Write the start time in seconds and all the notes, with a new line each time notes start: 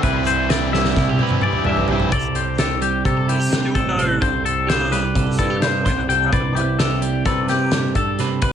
0.01 C2 C3 E3 G3 C4 E4 B4, kick, closed hi-hat
0.26 B4 C5, closed hi-hat
0.48 C3 E3 G3 C4 E4 D5, snare, closed hi-hat
0.71 G3 C4 E4 E5, snare
0.85 snare
0.96 C2 E4, kick, snare
1.07 G4, high tom
1.19 G3 C4 E4 B4, high tom
1.30 mid tom
1.41 E3 G3 C4 E4 D5, mid tom
1.46 G2
1.53 mid tom
1.65 G2 E5, mid tom
1.69 G4
1.77 floor tom
1.88 C3 E3 G3 C4 E4 C5, floor tom
1.92 E4
2.00 floor tom
2.12 C2 C3 A4 D5, kick, closed hi-hat
2.35 C4 G4, closed hi-hat
2.58 G4 A4, snare, closed hi-hat
2.81 G3 G4, closed hi-hat
3.05 C3 G4 A4, kick, closed hi-hat
3.17 A4
3.28 E4 G4, closed hi-hat
3.40 G4
3.50 C3, snare, closed hi-hat
3.75 A1 A4 C5, kick, closed hi-hat
3.98 C3 A4, closed hi-hat
4.21 C2 C3 A4 C5, kick, closed hi-hat
4.44 C4 A4, closed hi-hat
4.67 G4 C5, snare, closed hi-hat
4.92 G3 B4, snare, closed hi-hat
5.15 C2 A4, kick, closed hi-hat
5.39 G2 E4 A4, kick, closed hi-hat
5.50 G4
5.62 C3 C5, snare, closed hi-hat
5.85 C2 C5, kick, snare, closed hi-hat
6.08 C3 A4 G5, closed hi-hat
6.32 C2 C3 B4 D5, kick, closed hi-hat
6.55 E4 G4, closed hi-hat
6.79 G4 A4, snare, closed hi-hat
7.02 G3 G4, closed hi-hat
7.25 C3 A4 B4, kick, snare, closed hi-hat
7.48 G4, snare, closed hi-hat
7.71 G2, snare, closed hi-hat
7.95 G2 A4, kick, closed hi-hat
8.19 C3 B4, snare, closed hi-hat
8.42 C2 C3 B4, kick, closed hi-hat